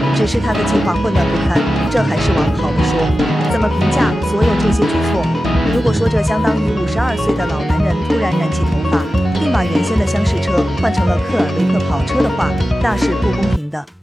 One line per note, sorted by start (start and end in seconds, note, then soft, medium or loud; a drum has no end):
0.00 0.20 C#3 medium
0.00 0.21 C#3 medium
0.00 0.73 E3 medium
0.00 0.20 G#3 medium
0.00 0.03 B3 medium
0.00 0.95 B3 soft
0.00 0.20 C#4 medium
0.00 0.20 E4 medium
0.00 0.14 B4 medium
0.14 0.56 D#4 medium
0.14 0.25 G#4 medium
0.14 ride medium
0.24 0.33 C#2 medium
0.24 0.44 A#4 medium
0.34 0.54 C#2 medium
0.34 1.13 G#2 medium
0.34 kick medium
0.34 ride medium
0.44 0.54 B4 medium
0.54 0.64 G#1 medium
0.54 0.82 C#3 medium
0.54 0.81 G#3 medium
0.54 0.81 C#4 medium
0.54 1.19 D#4 medium
0.54 0.81 E4 medium
0.54 0.64 D#5 medium
0.54 ride medium
0.64 0.82 C#2 medium
0.64 0.75 B4 medium
0.75 1.35 E3 medium
0.75 0.84 A#4 medium
0.75 snare loud
0.75 ride medium
0.85 0.94 G#4 medium
0.94 1.04 B1 medium
0.94 1.05 G#3 medium
0.94 1.14 B4 medium
0.94 ride medium
1.05 1.16 B3 soft
1.15 1.24 C#2 medium
1.15 1.42 C#3 medium
1.15 1.36 C#3 medium
1.15 1.42 G#3 medium
1.15 1.43 C#4 medium
1.15 1.43 E4 medium
1.15 1.36 B4 medium
1.15 kick loud
1.15 ride medium
1.25 1.43 G#1 medium
1.36 2.38 E3 medium
1.36 1.56 G#4 medium
1.36 ride medium
1.46 kick medium
1.55 1.82 C#3 medium
1.55 1.83 G#3 medium
1.55 2.58 B3 medium
1.55 1.83 C#4 medium
1.55 1.83 E4 medium
1.55 1.66 A#4 medium
1.55 snare loud
1.55 ride medium
1.66 1.85 C#2 medium
1.66 1.76 B4 medium
1.76 2.17 D#4 medium
1.76 1.87 G#4 medium
1.76 ride medium
1.86 1.96 G#1 medium
1.86 2.08 A#4 medium
1.96 2.76 G#2 medium
1.96 2.06 C#3 medium
1.96 ride medium
2.07 2.18 B4 medium
2.07 snare soft
2.17 2.54 G#1 medium
2.17 2.45 C#3 medium
2.17 2.44 G#3 medium
2.17 2.44 C#4 medium
2.17 3.41 D#4 medium
2.17 2.44 E4 medium
2.17 2.28 D#5 medium
2.17 ride medium
2.28 2.37 B4 medium
2.28 kick medium
2.37 2.79 E3 medium
2.37 2.47 A#4 medium
2.37 snare loud
2.37 ride medium
2.47 2.58 G#4 medium
2.47 kick medium
2.47 snare soft
2.56 2.80 A#1 medium
2.56 2.68 G#3 medium
2.56 2.77 B4 medium
2.56 ride medium
2.68 2.79 B3 soft
2.78 2.87 D#2 medium
2.78 3.05 D#3 medium
2.78 3.59 D#3 medium
2.78 3.06 F#3 medium
2.78 3.06 B3 medium
2.78 3.06 F#4 medium
2.78 2.98 B4 medium
2.78 kick medium
2.78 ride medium
2.88 3.25 G#1 medium
2.98 4.01 F#3 medium
2.98 3.19 G#4 medium
2.98 ride medium
3.09 kick medium
3.19 3.47 D#3 medium
3.19 3.47 F#3 medium
3.19 4.22 G#3 medium
3.19 3.47 B3 medium
3.19 3.47 F#4 medium
3.19 3.29 A#4 medium
3.19 snare loud
3.19 ride medium
3.29 3.48 D#3 medium
3.29 3.38 B4 medium
3.39 3.81 C#4 medium
3.39 3.50 G#4 medium
3.39 ride medium
3.50 3.59 D#2 medium
3.50 3.71 A#4 medium
3.60 3.80 D#2 medium
3.60 4.40 D#3 medium
3.60 kick medium
3.60 ride medium
3.71 3.81 B4 medium
3.80 3.90 F#2 medium
3.80 4.08 D#3 medium
3.80 4.08 F#3 medium
3.80 4.08 B3 medium
3.80 4.40 C#4 medium
3.80 4.08 F#4 medium
3.80 3.91 D#5 medium
3.80 ride medium
3.90 4.09 D#2 medium
3.90 4.01 B4 medium
4.01 4.46 F#3 medium
4.01 4.12 A#4 medium
4.01 snare medium
4.01 ride medium
4.12 4.22 G#4 medium
4.21 4.31 D#2 medium
4.21 4.82 G#3 medium
4.21 4.42 B4 medium
4.21 ride medium
4.42 4.51 E2 medium
4.42 6.06 E2 medium
4.42 4.69 E3 medium
4.42 4.69 G#3 medium
4.42 4.69 B3 medium
4.42 4.69 E4 medium
4.42 4.62 B4 medium
4.42 kick loud
4.42 ride medium
4.52 4.70 B1 medium
4.63 5.65 E3 medium
4.63 4.83 G#4 medium
4.63 ride medium
4.72 kick medium
4.82 5.10 E3 medium
4.82 5.85 G#3 medium
4.82 5.10 G#3 medium
4.82 5.10 B3 medium
4.82 5.10 E4 medium
4.82 4.93 A#4 medium
4.82 snare loud
4.82 ride medium
4.94 5.12 E2 medium
4.94 5.04 B4 medium
5.03 5.44 D#4 medium
5.03 5.14 G#4 medium
5.03 ride medium
5.14 5.23 B1 medium
5.14 5.34 A#4 medium
5.23 5.65 B2 medium
5.23 5.33 E3 medium
5.23 ride medium
5.34 5.45 B4 medium
5.34 snare soft
5.44 5.80 B1 medium
5.44 5.72 E3 medium
5.44 5.72 G#3 medium
5.44 5.71 B3 medium
5.44 6.04 D#4 medium
5.44 5.71 E4 medium
5.44 5.55 D#5 medium
5.44 ride medium
5.55 5.65 B4 medium
5.55 kick medium
5.65 6.07 E3 medium
5.65 5.76 A#4 medium
5.65 snare medium
5.76 5.87 G#4 medium
5.85 5.95 E2 medium
5.85 6.06 G#3 medium
5.85 6.06 B4 medium
5.85 mid tom medium
5.96 floor tom medium
6.06 6.24 D#2 medium
6.06 6.88 D#3 medium
6.06 6.17 A#4 medium
6.06 kick medium
6.06 ride medium
6.16 6.27 D#5 medium
6.16 kick medium
6.26 7.50 A#3 soft
6.26 6.46 B4 medium
6.26 kick medium
6.26 ride medium
6.37 6.64 D#2 medium
6.47 7.30 C#4 medium
6.47 6.57 A#4 medium
6.47 snare medium
6.47 ride medium
6.57 6.67 C#5 medium
6.67 6.86 C#2 medium
6.67 7.94 F#3 medium
6.67 6.77 B4 medium
6.67 kick medium
6.67 ride medium
6.77 6.98 C#5 medium
6.88 7.15 D#2 medium
6.88 7.68 D#3 medium
6.88 ride medium
6.98 7.18 A#4 medium
6.98 kick medium
7.09 7.68 G#4 medium
7.09 ride medium
7.19 7.46 A#1 medium
7.19 7.39 C#5 medium
7.29 7.40 B3 medium
7.29 snare medium
7.29 ride medium
7.39 7.71 C#4 soft
7.39 7.49 A#4 medium
7.39 snare soft
7.49 7.59 C#2 medium
7.49 7.61 G#3 medium
7.49 7.60 C#5 medium
7.49 ride medium
7.60 7.71 A#3 soft
7.60 7.70 F#4 medium
7.70 7.88 D#2 medium
7.70 8.51 D#3 medium
7.70 7.80 A#4 medium
7.70 kick medium
7.70 ride medium
7.80 7.91 D#5 medium
7.80 kick medium
7.90 8.02 G#3 medium
7.90 8.11 B4 medium
7.90 kick medium
7.90 ride medium
8.01 8.28 D#2 medium
8.01 9.14 A#3 soft
8.10 9.54 C#4 medium
8.10 8.22 A#4 medium
8.10 snare loud
8.10 ride medium
8.22 8.32 C#5 medium
8.31 8.49 D#3 medium
8.31 8.93 F#3 medium
8.31 8.43 B4 medium
8.31 ride medium
8.43 8.64 C#5 medium
8.52 8.79 D#2 medium
8.52 8.72 D#3 medium
8.52 ride medium
8.62 8.84 A#4 medium
8.62 kick medium
8.62 snare soft
8.72 8.94 D#3 medium
8.72 kick medium
8.72 ride medium
8.82 9.01 E2 medium
8.82 9.04 C#5 medium
8.93 9.14 E3 medium
8.93 snare medium
8.93 ride medium
9.04 9.14 A#4 medium
9.14 9.32 F#2 medium
9.14 10.75 F#2 medium
9.14 9.24 C#5 medium
9.14 kick medium
9.14 ride medium
9.25 9.36 F#4 medium
9.35 9.53 F#2 medium
9.35 9.44 G#3 medium
9.35 9.45 A#4 medium
9.35 ride medium
9.44 10.57 A#3 soft
9.44 9.56 D#5 medium
9.54 9.65 B3 medium
9.54 9.76 C#5 medium
9.54 kick medium
9.54 ride medium
9.65 9.92 F#2 medium
9.65 10.36 C#4 soft
9.75 11.39 F#3 medium
9.75 9.87 A#4 medium
9.75 snare loud
9.75 ride medium
9.87 9.97 C#5 medium
9.96 10.14 E2 medium
9.96 10.75 C#3 medium
9.96 10.07 B4 medium
9.96 kick medium
9.96 ride medium
10.07 10.27 C#5 medium
10.16 10.44 F#2 medium
10.16 11.80 E4 medium
10.16 ride medium
10.26 10.47 A#4 medium
10.26 kick medium
10.37 10.76 C#4 medium
10.37 ride medium
10.47 10.74 C#2 medium
10.47 10.67 C#5 medium
10.58 10.68 G#3 medium
10.58 snare loud
10.58 ride medium
10.67 10.78 A#3 soft
10.67 10.77 A#4 medium
10.77 10.87 E2 medium
10.77 12.39 F#2 medium
10.77 10.88 C#5 medium
10.77 ride medium
10.87 10.97 F#4 medium
10.97 11.16 F#2 medium
10.97 12.21 A#3 medium
10.97 11.07 A#4 medium
10.97 kick medium
10.97 ride medium
11.07 11.17 D#5 medium
11.07 kick medium
11.17 11.29 B3 medium
11.17 11.38 C#5 medium
11.17 kick medium
11.17 ride medium
11.29 11.56 F#2 medium
11.29 12.00 C#4 soft
11.29 snare soft
11.38 13.22 F#3 medium
11.38 11.49 A#4 medium
11.38 snare loud
11.38 ride medium
11.49 11.59 C#5 medium
11.59 12.39 C#3 medium
11.59 11.77 F#3 medium
11.59 11.69 B4 medium
11.59 ride medium
11.70 11.90 C#5 medium
11.78 12.06 F#2 medium
11.78 13.57 E4 medium
11.78 ride medium
11.90 12.09 A#4 medium
11.90 kick medium
12.00 12.10 B3 medium
12.00 kick medium
12.00 ride soft
12.09 12.28 C#2 medium
12.09 12.41 C#4 soft
12.09 12.29 C#5 medium
12.09 snare soft
12.20 12.64 A#3 medium
12.20 snare loud
12.20 ride medium
12.29 12.40 A#4 medium
12.40 12.59 C#2 medium
12.40 12.59 F#2 medium
12.40 12.51 C#5 medium
12.40 ride medium
12.50 12.60 F#4 medium
12.60 12.79 B1 medium
12.60 13.43 B2 medium
12.60 12.71 A#4 medium
12.60 kick medium
12.60 ride medium
12.71 12.81 D#5 medium
12.71 kick medium
12.81 13.57 A#3 soft
12.81 13.01 B4 medium
12.81 kick medium
12.81 ride medium
12.91 13.19 B1 medium
13.02 13.57 D#4 medium
13.02 13.12 A#4 medium
13.02 snare loud
13.02 ride medium
13.13 13.23 C#5 medium
13.22 13.41 A#1 medium
13.22 13.57 F#3 medium
13.22 13.33 B4 medium
13.22 kick medium
13.22 snare soft
13.22 ride medium
13.33 13.54 C#5 medium
13.42 13.57 B1 medium
13.42 13.57 F#2 medium
13.42 ride medium
13.53 13.57 B4 medium
13.53 kick medium